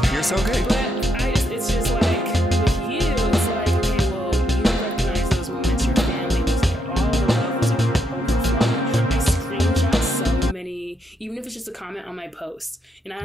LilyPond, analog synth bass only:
\new Staff \with { instrumentName = "Analog synth bass" } { \clef bass \time 4/4 \key f \minor \tempo 4 = 91 f,,16 r16 f,,16 f,,16 f,,16 r16 f,,16 f,,16 c,16 r16 f,,16 f,,16 f,16 r16 f,16 f,16 | f,,16 r16 f,,16 f,,16 f,16 r16 f,16 f,,16 c,16 r16 c,16 c,16 f,,16 r16 f,,16 f,,16 | bes,,16 r16 bes,,16 bes,,16 bes,,16 r16 bes,,16 bes,,16 f,16 r16 bes,,16 bes,,16 bes,16 r16 bes,16 bes,16 | bes,,16 r16 bes,,16 bes,,16 bes,16 r16 bes,16 bes,,16 f,16 r16 f,16 f,16 bes,,16 r16 bes,,16 bes,,16 | }